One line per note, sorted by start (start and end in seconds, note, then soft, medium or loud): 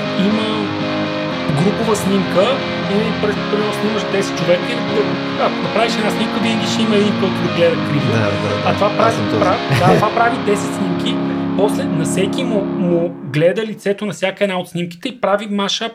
0.00 0.29 D#3 medium
0.00 0.31 D#4 medium
0.05 0.30 G#3 medium
0.05 0.30 C4 medium
0.29 1.06 G#2 medium
0.29 0.78 D#3 loud
0.29 0.79 G#3 loud
0.29 0.80 C4 loud
0.29 0.81 D#4 loud
0.79 1.29 D#3 medium
0.79 1.06 G#3 medium
0.79 1.05 C4 medium
0.79 1.04 D#4 medium
1.05 1.31 G#3 medium
1.05 1.30 C4 medium
1.05 1.30 D#4 medium
1.31 1.80 F2 medium
1.31 1.81 C3 medium
1.31 1.58 F3 medium
1.31 1.57 G#3 medium
1.31 1.55 C4 medium
1.56 1.83 F3 medium
1.56 1.84 G#3 medium
1.56 1.83 C4 medium
1.82 2.33 F2 medium
1.82 2.31 C3 medium
1.82 2.09 F3 medium
1.82 2.08 G#3 loud
1.82 2.06 C4 medium
2.07 2.33 F3 medium
2.07 2.34 G#3 medium
2.07 2.34 C4 medium
2.32 2.83 C3 medium
2.32 2.60 F3 medium
2.32 2.58 G#3 medium
2.32 2.56 C4 medium
2.58 2.84 F3 medium
2.58 2.85 G#3 medium
2.58 2.85 C4 medium
2.83 3.33 F2 loud
2.83 3.34 C3 medium
2.83 3.12 F3 loud
2.83 3.12 G#3 loud
2.83 3.09 C4 loud
3.10 3.36 F3 soft
3.10 3.37 G#3 medium
3.10 3.34 C4 medium
3.36 3.85 C#3 medium
3.36 3.63 F3 medium
3.36 3.62 G#3 medium
3.36 3.60 C#4 medium
3.61 3.86 F3 medium
3.61 3.87 G#3 medium
3.61 3.88 C#4 medium
3.86 4.36 C#3 medium
3.86 4.14 F3 medium
3.86 4.13 G#3 medium
3.86 4.12 C#4 medium
4.12 4.38 F3 medium
4.12 4.39 G#3 medium
4.12 4.39 C#4 medium
4.38 4.87 C#3 medium
4.38 4.65 F3 medium
4.38 4.63 G#3 medium
4.38 4.61 C#4 medium
4.62 4.89 F3 medium
4.62 4.90 G#3 medium
4.62 4.90 C#4 medium
4.88 5.38 C#3 loud
4.88 5.16 F3 medium
4.88 5.14 G#3 loud
4.88 5.12 C#4 loud
5.13 5.39 F3 medium
5.13 5.39 G#3 medium
5.13 5.38 C#4 medium
5.38 5.89 A#2 medium
5.38 5.67 F3 medium
5.38 5.65 A#3 medium
5.38 5.63 C#4 loud
5.64 5.90 F3 soft
5.64 5.90 A#3 medium
5.64 5.92 C#4 medium
5.90 6.40 A#2 medium
5.90 6.19 F3 medium
5.90 6.16 A#3 medium
5.90 6.15 C#4 medium
6.16 6.43 F3 medium
6.16 6.42 A#3 medium
6.16 6.43 C#4 medium
6.41 6.93 A#2 medium
6.41 6.71 F3 medium
6.41 6.68 A#3 medium
6.41 6.67 C#4 medium
6.68 6.95 F3 medium
6.68 6.95 A#3 medium
6.68 6.96 C#4 medium
6.94 7.44 A#2 medium
6.94 7.23 F3 medium
6.94 7.21 A#3 medium
6.94 7.19 C#4 medium
7.20 7.47 F3 medium
7.20 7.45 A#3 medium
7.20 7.44 C#4 medium
7.45 7.96 G#2 medium
7.45 7.97 D#3 medium
7.45 7.72 G#3 medium
7.45 7.71 C4 medium
7.45 7.70 D#4 loud
7.71 7.98 G#3 medium
7.71 7.99 C4 medium
7.71 7.99 D#4 medium
7.97 8.49 G#2 medium
7.97 8.47 D#3 medium
7.97 8.25 G#3 medium
7.97 8.24 C4 medium
7.97 8.22 D#4 medium
8.23 8.48 G#3 medium
8.23 8.49 C4 medium
8.23 8.50 D#4 medium
8.48 9.00 D#3 medium
8.48 8.75 G#3 medium
8.48 8.74 C4 medium
8.48 8.72 D#4 medium
8.74 9.00 G#3 soft
8.74 9.01 C4 medium
8.74 9.02 D#4 medium
9.00 9.50 G#2 medium
9.00 9.49 D#3 medium
9.00 9.27 G#3 medium
9.00 9.26 C4 medium
9.00 9.24 D#4 medium
9.26 9.50 G#3 soft
9.26 9.51 C4 medium
9.26 9.50 D#4 medium
9.49 12.99 C#3 medium
9.49 13.01 F3 medium
9.49 13.02 G#3 medium
9.49 13.03 C#4 medium
9.54 13.04 F4 medium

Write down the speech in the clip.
има групова снимка и примерно снимаш 10 човека и да, ако направиш една снимка, винаги ще има един, който да гледа криво. Да, да, да. А това прави, прав, да, това прави 10 снимки, после на всеки му, му гледа лицето на всяка една от снимките и прави маша